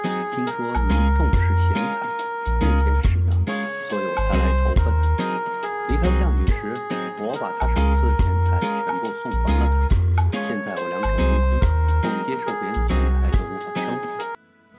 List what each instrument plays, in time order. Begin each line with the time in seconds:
Already playing: melodica G#4
0.04 clean electric guitar F#3 C4 D#4 G#4, closed hi-hat, tambourine
0.32 muted clean electric guitar stroke, closed hi-hat
0.46 melodica A#4, closed hi-hat
0.75 sub bass A#1, closed hi-hat, high woodblock
0.90 sub bass C#2, clean electric guitar G#3 C#4 F4 G#4, closed hi-hat, tambourine
1.33 sub bass F2, kick, cross-stick, closed hi-hat
1.59 closed hi-hat
1.75 clean electric guitar G#3 C#4 F4 G#4, closed hi-hat, tambourine
2.04 muted clean electric guitar stroke
2.19 closed hi-hat
2.45 sub bass A#1, closed hi-hat
2.61 sub bass C#2, clean electric guitar G#3 C#4 F4 G#4, closed hi-hat, tambourine
3.03 sub bass F2, kick, cross-stick, closed hi-hat
3.31 closed hi-hat
3.47 clean electric guitar G#3 C#4 F4 G#4, melodica C#5, open hi-hat, tambourine
3.90 melodica C5, closed hi-hat
4.17 sub bass G#1, closed hi-hat, high woodblock
4.33 sub bass C2, clean electric guitar F#3 C4 D#4 G#4, closed hi-hat, tambourine
4.76 sub bass D#2, melodica A#4, kick, cross-stick, closed hi-hat
5.03 closed hi-hat
5.18 clean electric guitar F#3 C4 D#4 G#4, closed hi-hat, tambourine
5.46 muted clean electric guitar stroke
5.63 melodica G#4, closed hi-hat
5.89 sub bass A#1, closed hi-hat
6.04 sub bass C2, clean electric guitar F#3 C4 D#4 G#4, melodica F#4, closed hi-hat, tambourine
6.47 melodica G#4, kick, cross-stick, closed hi-hat
6.75 closed hi-hat
6.90 clean electric guitar F#3 C4 D#4 G#4, closed hi-hat, tambourine
7.18 muted clean electric guitar stroke
7.29 melodica C5
7.33 melodica A#4, closed hi-hat
7.60 sub bass A#1, closed hi-hat, high woodblock
7.76 sub bass C#2, clean electric guitar G#3 C#4 F4 G#4, closed hi-hat, tambourine
8.19 sub bass F2, kick, cross-stick, closed hi-hat
8.46 closed hi-hat
8.61 clean electric guitar G#3 C#4 F4 G#4, closed hi-hat, tambourine
8.88 muted clean electric guitar stroke, high woodblock
9.05 closed hi-hat
9.31 sub bass A#1, closed hi-hat
9.47 sub bass C#2, clean electric guitar G#3 C#4 F4 G#4, closed hi-hat, tambourine
9.90 sub bass F2, kick, cross-stick, closed hi-hat
10.18 closed hi-hat, high woodblock
10.32 clean electric guitar G#3 C#4 F4 G#4, melodica C#5, closed hi-hat, tambourine
10.76 melodica C5, closed hi-hat
11.03 sub bass G#1, closed hi-hat, high woodblock
11.18 sub bass C2, clean electric guitar F#3 C4 D#4 G#4, closed hi-hat, tambourine
11.61 sub bass D#2, melodica A#4, kick, cross-stick, closed hi-hat
11.88 closed hi-hat
12.03 clean electric guitar F#3 C4 D#4 G#4, closed hi-hat, tambourine
12.32 muted clean electric guitar stroke
12.46 melodica G#4, closed hi-hat
12.74 sub bass A#1, closed hi-hat
12.90 sub bass C2, clean electric guitar F#3 C4 D#4 G#4, melodica F#4, closed hi-hat, tambourine
13.31 melodica G#4, kick, cross-stick, closed hi-hat
13.61 closed hi-hat
13.75 clean electric guitar F#3 C4 D#4 G#4, closed hi-hat, tambourine
14.03 muted clean electric guitar stroke
14.19 melodica A#4, closed hi-hat